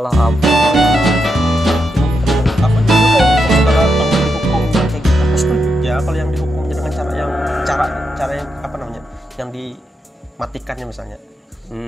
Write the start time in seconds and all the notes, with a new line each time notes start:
0.12 D2 D3 F#3 A3 C#4 F#4, brush sweep, kick
0.42 D3 F#3 A3 C#4 D4 F#4 A5, snare, hi-hat pedal
0.62 snare
0.74 A1 D3 F#3 A3 C#4 D4 F#4 F#5, brush sweep, kick
0.92 C#4 E5
1.03 D3 F#3 A3 C#4 F#4, snare, hi-hat pedal
1.23 G#3 D5, snare
1.35 E2 E3 B3 D4 G#4, brush sweep, kick
1.64 E3 B3 D4 G#4, snare, hi-hat pedal
1.96 B1 E3 B3 D4 G#4, brush sweep, kick
2.26 E3 B3 D4 G#4, snare, hi-hat pedal
2.46 kick, snare
2.58 A1 C#3 E3 A3 C#4 A4, brush sweep, kick
2.87 C#3 E3 A3 C#4 E4 A4 A5, snare, hi-hat pedal
3.07 snare
3.19 B1 C#3 E3 A3 C#4 A4 F#5, brush sweep, kick
3.36 B3 E5
3.49 C#2 C#3 E3 A3 C#4 A4 E5, snare, hi-hat pedal
3.66 A3 D5, snare
3.80 D2 D3 F#3 B3 F#4 B4, brush sweep, kick
4.11 D3 F#3 B3 F#4 B4, snare, hi-hat pedal
4.43 A1 D3 F#3 B3 F#4 B4, brush sweep, kick
4.73 D3 F#3 B3 F#4 B4, snare, hi-hat pedal
5.04 D2 D3 F#3 B3 F#4 B4, kick, crash
5.24 cymbal swell